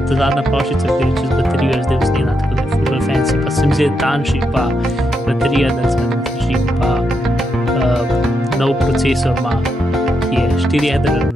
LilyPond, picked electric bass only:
\new Staff \with { instrumentName = "Picked electric bass" } { \clef bass \time 4/4 \key f \mixolydian \tempo 4 = 106 f,,8. c,16 r16 f,16 r16 f,,16 r16 f,,16 f,8 r16 f,,16 g,,16 d,16 | g,,8. g,,16 r16 g,16 r16 bes,,16 r16 g,,16 g,8 r8 f,,8 | bes,,8. c,16 r16 bes,16 r16 bes,,16 r16 bes,,16 bes,8 r16 bes,,16 g,,16 f,,16 | bes,,8. bes,,16 r16 bes,16 r16 bes,,16 r16 bes,,16 bes,8 r8 f,,8~ |
f,,8. f,,16 r16 f,16 r16 f,,16 r16 f,,16 f,8 r16 f,,16 g,,16 d,16 | }